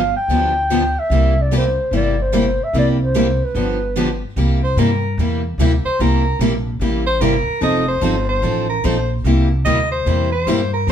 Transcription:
Already playing: G1 F5
0.16 G5
0.28 D2 D3 F3 B3 D4 G4
0.70 D3 F3 B3 D4 G4
0.99 E5
1.10 C2 C3 G3 A#3 E4 G4
1.42 D5
1.52 C3 G3 A#3 E4 G4
1.57 C5
1.91 G1 C3 G3 A#3 E4 G4
1.96 D5
2.22 C5
2.33 C3 G3 A#3 E4 G4
2.64 E5
2.73 C2 C3 G3 A#3 E4 G4
2.78 D5
3.03 C5
3.15 C3 G3 A#3 E4 G4
3.44 B4
3.54 G1 D3 F3 B3 D4 G4
3.97 D3 F3 B3 D4 G4
4.36 C2 C3 G3 A#3 E4 G4
4.64 C5
4.76 G2 C3 G3 A#3 E4 G4 A#4
5.18 E2 C3 G3 A#3 E4 G4
5.58 D2 C3 G3 A#3 E4 G4
5.85 C5, muted upright bass stroke
5.99 C2 C3 G3 A#3 E4 G4 A#4
6.39 A#1 C3 G3 A#3 E4 G4
6.79 A1 C3 G3 A#3 E4 G4
7.07 C5
7.20 G1 C3 G3 A#3 E4 G4 A#4
7.46 muted upright bass stroke
7.61 F1 F3 C4 D#4 A4 D#5
7.89 C5
8.01 G1 F3 C4 D#4 A4
8.29 C5
8.42 A1 F3 C4 D#4 A4
8.70 A#4
8.84 A#1 F3 C4 D#4 A4 C5
9.24 C2 C3 G3 A#3 E4 G4
9.65 D2 C3 G3 A#3 E4 G4 D#5
9.92 C5
10.06 E2 C3 G3 A#3 E4 G4
10.32 C5
10.47 G2 C3 G3 A#3 E4 G4
10.74 A#4
10.87 F2 F3 C4

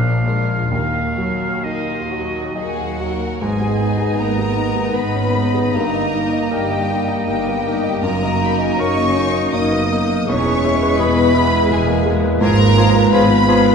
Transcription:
Already playing: A#1 A#2 A#3 D4 G#4 F5
0.25 G#3 D4 F4 A#4
0.70 D#2 D#3 D#4 F#4 F5
1.17 F#3 F#4 A#4
1.63 D#3 D#4 F#4 D#5
1.90 F4
2.09 F#3 F#4 A#4
2.54 D#3 F#3 F#4 G#4 D#5 F#5
2.99 F#3 F#4 A#4
3.41 G#1 G#2 G#3 B3 D#4 G#4 D#5 G#5
3.61 G#4
3.80 B3 D#4
3.97 G#4
4.17 G#1 G#2 A#3 A#4 B4 A#5
4.38 G#4
4.56 B3 D#4
4.76 G#4
4.94 G#1 G#2 B3 B4 B5
5.15 C#4
5.35 B3 D#4
5.54 G#4
5.74 G1 G2 A#3 D#4 A#4 A#5
5.94 D#5
6.13 A#3 D#4
6.33 D#5
6.51 G1 G2 G3 G4 A#4 G5
6.71 D#5
6.90 A#3 D#4
7.08 D#5
7.27 G1 G2 G3 A#3 G4 G5
7.47 B3
7.64 A#3 D#4
7.84 D#5
8.02 F#1 F#2 A#3 F#4 A#4 D#5 A#5
8.23 D#5
8.40 A#3 D#4
8.45 B5
8.54 A#5
8.58 D#5 G#5
8.72 A#5
8.78 F#1 F#2 C#4 A#4 C#5 C#6
8.97 D#5
9.15 A#3 D#4
9.33 D#5
9.53 F#1 F#2 A#3 D#4 D#5 D#6
9.72 B3
9.90 A#3 D#4
10.10 D#5
10.27 E1 E2 G#3 C#4 E4 G#4 B4 C#5 C#6
10.46 B4
10.63 G#3 E4 G#4
10.83 B4
10.99 E1 E2 B3 G#4 B4 B5
11.17 B4
11.34 G#3 E4 G#4
11.53 B4
11.70 E1 E2 G#3 G#4 G#5
11.87 A#3
12.06 G#3 G#4
12.24 B4
12.41 G#1 G#2 F3 A#3 F4 G#4 A#4 A#5
12.60 B4
12.77 F3 G#3 F4 G#4
12.97 B4
13.11 G#1 G#2 F3 B3 F4 G#4 B4 B5
13.30 B4
13.47 F3 G#3 F4 G#4
13.66 B4

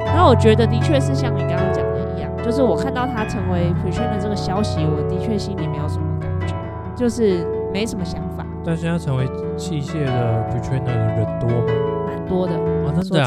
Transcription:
Already playing: D2 A2 A3 C4 E4 F4 A4 C5 D5 F5
0.00 B5
0.05 F#1 F#2 E5 F#5 A5
0.24 C#3
0.44 G#3
0.62 C#4
0.81 E4 C#5 E5 G#5
1.00 G#4
1.18 E4
1.39 C#4 E5
1.57 E2 F#4 A4 C#5
1.78 B2
1.98 F#3
2.17 A3
2.38 D4 A4 B4 E5
2.58 A3
2.78 F#3
2.97 B2 F#5
3.17 B1 G#5
3.37 F#2
3.56 D#3
3.75 A3
3.96 C#4 C#5 D#5 F#5
4.17 A3
4.36 D#3
4.55 F#2 D#5
4.76 D#3 F#4 A4 C#5
4.97 A3
5.16 C#4
5.36 A3
5.57 D#3 D#4 F#4 B4
5.77 F#2
5.98 D#3
6.21 F#2 C#5
6.40 A1 E4 F#4 B4
6.63 E2
6.84 F#3
7.07 A3
7.30 C#4 E4 F#4 A4
7.53 A3
7.76 F#3
7.99 E2
8.22 F#3
8.44 A3
8.69 C#4
8.94 A3
9.19 F#3 A4 D5
9.43 E2
9.65 F#3
9.87 E2 C#5 E5
10.06 A1 C#5 F#5
10.27 E2
10.48 E3
10.67 A3
10.88 C#4 C#5 E5
11.08 E4
11.27 C#4
11.48 A3 A4 C#5
11.67 C#4 G#4 B4
11.87 E4
12.07 C#4
12.27 A3
12.47 E3 F#4 A4
12.66 E2
12.87 E3

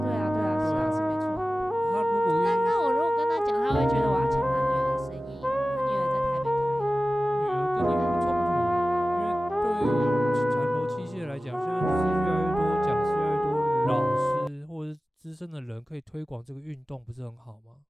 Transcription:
Already playing: G#2 D#3 A#3 C4 D#4 F#4
1.37 F#4
1.71 A#4
3.37 G#4
3.70 C#2 C3 C#3 D#4 A#4
3.75 F5
4.42 C5
5.44 C#5
5.77 C5
6.45 A#4
6.80 G#4
7.49 F#4
7.79 F2 F3 B3 D#4
7.84 F4 G#4
9.50 G#4
9.81 A#2 D3 B3
9.85 D4 G#4 B4
11.54 F#4
11.81 D#2 D#3
11.86 C#4 F5
11.92 F#3
12.55 G#4
13.54 A#4
13.84 C#3 D#4 C5
13.88 F#4

